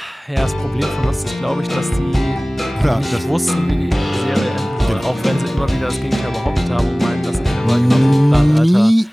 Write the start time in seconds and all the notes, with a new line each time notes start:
0.36 G1 G2 D3 G3 D4 G4 A4, kick, closed hi-hat
0.58 G3 D4 G4 A4
0.81 G2 D3 G3 D4 G4 A4, cross-stick, closed hi-hat
1.03 G3 D4 G4 A4, kick
1.24 A#1 F3 A#3 D4 A#4, closed hi-hat
1.47 F3 A#3 D4 A#4
1.68 A#2 D3 F3 A#3 D4 A#4, cross-stick, closed hi-hat
1.92 kick
2.13 C2 C3 G3 C4 E4 G4, kick, closed hi-hat
2.36 C4 E4 G4
2.57 C3 G3 C4 E4 G4, cross-stick, closed hi-hat
2.80 C4 E4 G4, kick
3.02 F2 F3 C4 F4 G4, closed hi-hat
3.24 C4 F4 G4
3.47 F3 C4 F4 G4, cross-stick, closed hi-hat
3.70 kick
3.90 G2 D3 G3 D4 G4 A4, kick, crash
4.12 G3 D4 G4 A4, closed hi-hat
4.35 G2 D3 G3 D4 G4 A4, snare, closed hi-hat
4.58 closed hi-hat
4.79 A#1 F3 A#3 D4 A#4, kick, closed hi-hat
5.00 F3 A#3 D4 A#4, closed hi-hat
5.14 snare
5.23 A#2 D3 F3 A#3 D4 A#4, snare, closed hi-hat
5.46 F3 A#3 D4 A#4, closed hi-hat
5.57 B1, kick
5.68 C2 C3 G3 C4 E4 G4, kick, closed hi-hat
5.89 C4 E4 G4, closed hi-hat
6.11 C3 G3 C4 E4 G4, snare, closed hi-hat
6.34 closed hi-hat
6.46 G2, kick
6.55 F2 F3 C4 F4 G4, kick, closed hi-hat
6.78 F2 C4 F4 G4, kick, closed hi-hat
6.99 F3 C4 F4 G4, snare, closed hi-hat
7.23 C4 F4 G4, closed hi-hat
7.35 F#2, kick
7.44 G2 D3 G3 D4 G4 A4, kick, closed hi-hat
7.67 G3 D4 G4 A4, closed hi-hat
7.90 G2 D3 G3 D4 G4 A4, snare, closed hi-hat
8.12 closed hi-hat
8.33 A#1 F3 A#3 D4 A#4, kick, closed hi-hat
8.55 A#4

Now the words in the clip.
ja, das Problem von Lost ist, glaube ich, dass die oder nicht wussten, wie die Serie enden soll. Genau. Auch wenn sie immer wieder das Gegenteil behauptet haben und meinen, das Ende war genauso geplant, Alter.